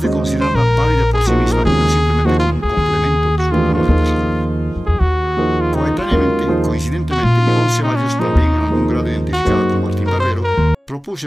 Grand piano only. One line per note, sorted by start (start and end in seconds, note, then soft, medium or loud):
0.04 0.52 G#3 medium
0.04 0.52 C#4 medium
0.04 0.52 F#4 soft
0.04 0.52 C5 soft
0.04 0.52 D#5 medium
1.27 1.84 F3 medium
1.27 1.84 A#3 soft
1.27 1.85 D#4 soft
1.27 1.85 G#4 soft
1.27 1.85 C5 medium
1.65 1.87 D#3 soft
1.65 1.87 G#3 soft
1.65 1.87 C#4 soft
1.65 1.87 F#4 soft
1.65 1.87 A#4 medium
2.25 2.38 F3 medium
2.25 2.38 A#3 medium
2.25 2.39 D#4 medium
2.25 2.39 G#4 soft
2.25 2.39 C5 medium
3.52 3.73 E3 soft
3.52 3.73 A3 soft
3.52 3.73 D4 soft
3.52 3.73 G4 soft
3.52 3.74 B4 medium
3.75 3.87 F3 soft
3.75 3.88 A#3 soft
3.75 3.88 D#4 soft
3.75 3.88 G#4 soft
3.75 3.89 C5 soft
3.89 4.92 F3 medium
3.89 4.92 A#3 soft
3.89 4.92 D#4 medium
3.89 4.93 G#4 medium
3.89 4.93 C5 medium
5.37 5.93 F3 soft
5.37 5.93 A#3 soft
5.37 5.94 D#4 soft
5.37 5.93 G#4 soft
5.37 5.94 C5 medium
6.11 6.47 D#3 medium
6.11 6.48 F#3 soft
6.11 6.48 G#3 soft
6.11 6.47 C#4 medium
6.11 6.48 A#4 medium
6.47 6.69 F3 medium
6.47 6.70 A#3 soft
6.47 6.70 D#4 medium
6.47 6.70 G#4 medium
6.47 6.70 C5 medium
7.46 7.59 F3 medium
7.46 7.59 A#3 medium
7.46 7.59 D#4 medium
7.46 7.59 G#4 soft
7.46 7.59 C5 medium
8.19 8.32 F3 medium
8.19 8.33 A#3 soft
8.19 8.33 D#4 medium
8.19 8.33 G#4 medium
8.19 8.34 C5 medium
8.70 9.27 F3 soft
8.70 9.27 A#3 soft
8.70 9.27 D#4 soft
8.70 9.28 G#4 soft
8.70 9.28 C5 medium
9.45 10.49 F#3 medium
9.45 10.49 A#3 medium
9.45 10.49 D#4 medium
9.45 10.49 G#4 soft
9.45 10.49 C5 medium